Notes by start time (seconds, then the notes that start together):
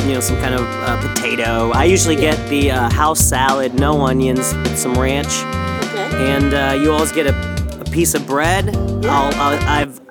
Already playing: G2 A#3 F4 G4 D5
0.00 A#3, closed hi-hat
0.15 closed hi-hat
0.29 A#1, kick, closed hi-hat
0.43 closed hi-hat
0.58 C4, closed hi-hat
0.72 closed hi-hat
0.87 G1, closed hi-hat
1.01 D4, closed hi-hat
1.16 D4, snare, closed hi-hat
1.31 closed hi-hat
1.45 G#1, closed hi-hat
1.59 A#3, closed hi-hat
1.73 G1 G2 A#3 F4 G4 D5, kick, closed hi-hat
1.89 closed hi-hat
2.03 A#3, closed hi-hat
2.18 A#1, closed hi-hat
2.32 snare, closed hi-hat
2.47 closed hi-hat
2.61 G1, kick, closed hi-hat
2.76 closed hi-hat
2.91 kick, closed hi-hat
3.05 closed hi-hat
3.20 A#1, kick, closed hi-hat
3.34 closed hi-hat
3.49 snare, closed hi-hat
3.63 closed hi-hat
3.77 D#2 D#3 A#3 D#4 G4 D5, kick, closed hi-hat
3.93 closed hi-hat
4.07 closed hi-hat
4.22 closed hi-hat
4.36 C4, closed hi-hat
4.51 D#2 D4, closed hi-hat
4.65 A#3, snare, closed hi-hat
4.80 closed hi-hat
4.95 D#2, kick, closed hi-hat
5.09 closed hi-hat
5.24 C4, closed hi-hat
5.39 closed hi-hat
5.53 F2, closed hi-hat
5.67 closed hi-hat
5.82 D4, snare, closed hi-hat
5.97 closed hi-hat
6.11 E2 D#3 A#3 D#4 G4 D5, closed hi-hat
6.26 closed hi-hat
6.41 D#2 D#4, kick, closed hi-hat
6.55 closed hi-hat
6.70 closed hi-hat
6.84 D#2, closed hi-hat
6.99 D4, snare, closed hi-hat
7.14 closed hi-hat
7.28 F2, kick, closed hi-hat
7.43 closed hi-hat
7.57 kick, closed hi-hat
7.72 closed hi-hat
7.86 D#2, closed hi-hat
8.01 closed hi-hat
8.16 snare, closed hi-hat
8.30 closed hi-hat
8.44 G#1, closed hi-hat, mid tom
8.59 closed hi-hat, floor tom
8.73 G1 G2 A#3 F4 G4 D5, kick, closed hi-hat
8.88 closed hi-hat
9.03 D4, closed hi-hat
9.17 G1 D#4, closed hi-hat
9.31 F4, snare, closed hi-hat
9.47 closed hi-hat
9.61 A#1, kick, closed hi-hat
9.76 closed hi-hat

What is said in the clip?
you know, some kind of uh, potato. I usually get the uh, house salad, no onions, with some ranch Okay. and uh, you always get a, a piece of bread. Yeah. I'll, I'll, I've